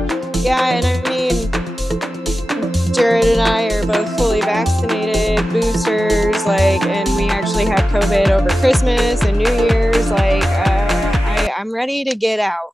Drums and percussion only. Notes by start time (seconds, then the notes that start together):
0.10 clap, closed hi-hat
0.23 closed hi-hat
0.34 open hi-hat
0.46 closed hi-hat
0.58 clap, closed hi-hat
0.70 closed hi-hat
0.82 open hi-hat
0.94 closed hi-hat
1.06 clap, closed hi-hat
1.18 closed hi-hat
1.30 open hi-hat
1.42 closed hi-hat
1.54 clap, closed hi-hat
1.66 closed hi-hat
1.78 open hi-hat
1.90 cross-stick, closed hi-hat
2.02 clap, closed hi-hat
2.14 closed hi-hat
2.26 open hi-hat
2.38 closed hi-hat
2.50 clap, closed hi-hat
2.63 closed hi-hat
2.74 open hi-hat
2.87 closed hi-hat
2.98 clap, closed hi-hat
3.11 closed hi-hat
3.22 open hi-hat
3.35 closed hi-hat
3.46 clap, closed hi-hat
3.59 closed hi-hat
3.70 open hi-hat
3.83 cross-stick, closed hi-hat
3.94 clap, closed hi-hat
4.07 closed hi-hat
4.18 open hi-hat
4.31 closed hi-hat
4.42 clap, closed hi-hat
4.54 closed hi-hat
4.66 open hi-hat
4.78 closed hi-hat
4.90 clap, closed hi-hat
5.02 closed hi-hat
5.14 open hi-hat
5.26 closed hi-hat
5.38 clap, closed hi-hat
5.50 closed hi-hat
5.62 open hi-hat
5.74 cross-stick, closed hi-hat
5.86 clap, closed hi-hat
5.98 closed hi-hat
6.10 open hi-hat
6.22 closed hi-hat
6.34 clap, closed hi-hat
6.46 closed hi-hat
6.58 open hi-hat
6.70 open hi-hat
6.82 clap, closed hi-hat
6.94 closed hi-hat
7.06 open hi-hat
7.18 closed hi-hat
7.30 clap, closed hi-hat
7.42 closed hi-hat
7.54 open hi-hat
7.66 cross-stick, closed hi-hat
7.78 kick, clap, closed hi-hat
7.90 closed hi-hat
8.02 clap, open hi-hat
8.14 closed hi-hat
8.26 kick, clap, closed hi-hat
8.39 closed hi-hat
8.50 clap, open hi-hat
8.62 closed hi-hat
8.74 kick, clap, closed hi-hat
8.86 closed hi-hat
8.98 clap, open hi-hat
9.10 closed hi-hat
9.22 kick, clap, closed hi-hat
9.34 closed hi-hat
9.46 clap, open hi-hat
9.58 closed hi-hat
9.70 kick, clap, closed hi-hat
9.82 closed hi-hat
9.94 clap, open hi-hat
10.06 closed hi-hat
10.18 kick, clap, closed hi-hat
10.30 closed hi-hat
10.42 clap, open hi-hat
10.54 closed hi-hat
10.66 kick, clap, closed hi-hat
10.79 closed hi-hat
10.90 clap, open hi-hat
11.02 closed hi-hat
11.14 kick, clap, closed hi-hat
11.27 closed hi-hat
11.38 clap, open hi-hat